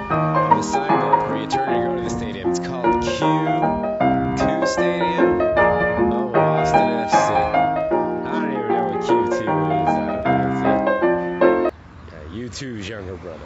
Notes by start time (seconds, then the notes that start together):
Already playing: D6
0.10 D#2 D#3 D#5 D#6
0.35 C5 C6
0.50 G3 A#3 D#4 A#4 A#5
0.73 G4 G5
0.89 G#1 G#2 G#4 G#5
1.13 A#4 A#5
1.28 D#3 C4 D#4
1.52 G4 G5
1.67 A#1 A#2 F4 D5 F5
2.06 D3 A#3
2.44 F2 F3
2.84 D3 A#3 D4 F4 A#4
3.07 C5
3.21 D#2 D#3 D#4 G4 A#4
3.46 F5
3.61 G3 A#3 A#4 D#5 G5
3.83 D#5
4.00 C2 C3 F5
4.39 G3 C4 D#4 G4 C5 D#5
4.62 C5
4.77 F2 F3 D5
5.01 A#4
5.17 A3 C4 D#4 F4 A4 C5
5.40 D#5
5.56 A#1 A#2 G#4 A#4 D5
5.80 D5
5.97 G#3 A#3 F4
6.34 D#2 D#3 G4 A#4 D#5
6.57 F5
6.74 G3 A#3 D#4 A#4 D#5 G5
7.12 G#1 G#2 C5 D#5 G#5
7.35 G5
7.53 D#3 C4 D#4 F5
7.76 D#5
7.91 A#1 A#2 D#4 G4 A#4
8.31 G3 A#3 D#4
8.55 G#4
8.69 A#1 A#2 G4
8.93 G#4
9.08 F3 A#3 D4 F4 A#4
9.31 C5
9.47 D#2 D#3 D#4 G4 A#4
9.70 F5
9.87 G3 A#3 D#4 A#4 D#5 G5
10.09 D#5
10.25 C2 C3 F5
10.64 G3 C4 D#4 G4 C5 D#5
10.87 C5
11.01 F2 F3 D5
11.41 A3 C4 D#4 F4 A4 C5
11.65 D#5